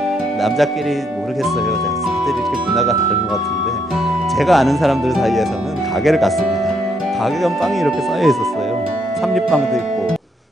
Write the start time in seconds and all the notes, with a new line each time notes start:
Already playing: G3 B3 D4 G5
0.19 B3 F#5
0.50 F#4
0.82 D4
1.42 E2 F#4 C#6
1.75 B3
2.04 B3 E4 F#4 B5
2.37 D4
2.54 E4
2.65 G3 E6
2.98 F#4
3.28 E4 C#6
3.90 E2 F#4 B5
4.21 B3
4.53 B3 E4 A5
4.84 E4
5.14 G3 G5
5.46 F#4
5.76 E4 F#5
6.08 E5
6.38 G3 F#4
6.69 B3
7.00 B3 D4 G5
7.29 D4 A5
7.62 B3
7.93 F#4
8.23 D4 B5
8.53 E5
8.86 A2 A4
9.16 A3
9.48 A3 B3 A4
9.79 B3
10.09 E3